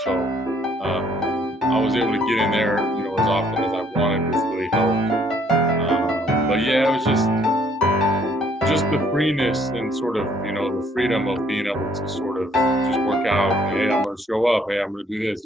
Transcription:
\new Staff \with { instrumentName = "Upright piano" } { \time 2/4 \key c \major \tempo 4 = 77 << { e''8. g''8. g''8 | a''8 g''16 b''16 a''8 g''8 | a''8 g''4 a''8 | g''8 f''16 e''16 f''16 e''16 f''16 e''16 |
fis''8. a''8. a''8 | b''16 a''8 g''16 e''8 d''8 | c''2~ | c''4. r8 |
<c'' e'' a''>8 g''16 f''8 g''8 <d'' e'' aes''>16 | } \\ { <c, c>8 <c' e' g'>8 <g,, g,>8 <c' e' g'>8 | <c, c>8 <c' e' g'>8 <g,, g,>8 <c' e' g'>8 | <a,, a,>8 <cis' e' a'>8 <e,, e,>8 <cis' e' a'>8 | <a,, a,>8 <cis' e' a'>8 <e,, e,>8 <cis' e' a'>8 |
<d, d>8 <c' d' a'>8 <a,, a,>8 <c' d' a'>8 | <g,, g,>8 <c' e' g'>8 <g,, g,>8 <b f' g'>8 | <c, c>8 <c' e' g'>8 <g,, g,>8 <c' e' g'>8 | <c, c>8 <c' e' g'>8 <g,, g,>8 <c' e' g'>8 |
<c, c>8 <c' e' g'>8 <g,, g,>8 <c' e' g'>8 | } >> }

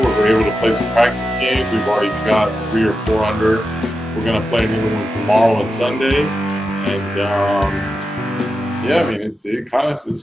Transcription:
<<
  \new Staff \with { instrumentName = "Flute" } { \time 4/4 \key e \minor \tempo 4 = 79 dis''8 e''4 e''8 dis''4. r8 | r1 | r1 | }
  \new Staff \with { instrumentName = "Distorted electric guitar" } { \clef bass \time 4/4 \key e \minor <b, fis b>2 <b, fis b>2 | <e, b, e>2 <e, b, e>2 | <g, d g>2 <g, d g>2 | }
  \new Staff \with { instrumentName = "Picked electric bass" } { \clef bass \time 4/4 \key e \minor b,,8. b,,16 b,,4 fis,8 r16 dis,4~ dis,16 | e,8. e,16 e,4 b,,8 r16 a,4~ a,16 | g,8. g,16 g,4 d,8 r16 b,4~ b,16 | }
  \new DrumStaff \with { instrumentName = "Drums" } \drummode { \time 4/4 <hho bd>8 <hho bd>8 <hho sn>8 hho8 <hho bd>8 hho8 <hho sn>8 hho8 | <hho bd>8 hho8 <hho sn>8 hho8 <hho bd>8 hho8 <hho sn>8 hho8 | <hho bd>8 hho8 <hho sn>8 hho8 <hho bd>8 hho8 <hho sn>8 hho8 | }
>>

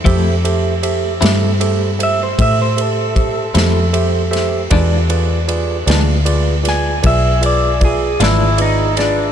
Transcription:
<<
  \new Staff \with { instrumentName = "Clean electric guitar" } { \time 12/8 \key f \lydian \tempo 4. = 52 a'8 r2 e''16 c''16 e''16 c''16 a'2~ a'8 | r2 r8 gis''8 e''8 d''8 gis'8 e'8 dis'8 d'8 | }
  \new Staff \with { instrumentName = "Tine electric piano" } { \time 12/8 \key f \lydian <g' a' c'' e''>8 <g' a' c'' e''>8 <g' a' c'' e''>8 <g' a' c'' e''>8 <g' a' c'' e''>8 <g' a' c'' e''>8 <g' a' c'' e''>8 <g' a' c'' e''>8 <g' a' c'' e''>8 <g' a' c'' e''>8 <g' a' c'' e''>8 <g' a' c'' e''>8 | <f' gis' b' d''>8 <f' gis' b' d''>8 <f' gis' b' d''>8 <f' gis' b' d''>8 <f' gis' b' d''>8 <f' gis' b' d''>8 <f' gis' b' d''>8 <f' gis' b' d''>8 <f' gis' b' d''>8 <f' gis' b' d''>8 <f' gis' b' d''>8 <f' gis' b' d''>8 | }
  \new Staff \with { instrumentName = "Clean electric guitar" } { \time 12/8 \key f \lydian <f a c' e'>8 r4 <f a c' e'>8 r2 r8 <f a c' e'>8 r4 | <e gis d' f'>8 r4 <e gis d' f'>8 r2 r8 <e gis d' f'>8 r4 | }
  \new Staff \with { instrumentName = "Fingered electric bass" } { \clef bass \time 12/8 \key f \lydian f,4. g,4. a,4. f,4. | e,4. d,4. b,,4. gis,,4. | }
  \new DrumStaff \with { instrumentName = "Drums" } \drummode { \time 12/8 <bd cymr>8 cymr8 cymr8 <cymr sn>8 cymr8 cymr8 <bd cymr>8 cymr8 <bd cymr>8 <cymr sn>8 cymr8 <cymr sn>8 | <bd cymr>8 cymr8 cymr8 <cymr sn>8 cymr8 <cymr sn>8 <bd cymr>8 cymr8 <bd cymr>8 <cymr sn>8 cymr8 <cymr sn>8 | }
>>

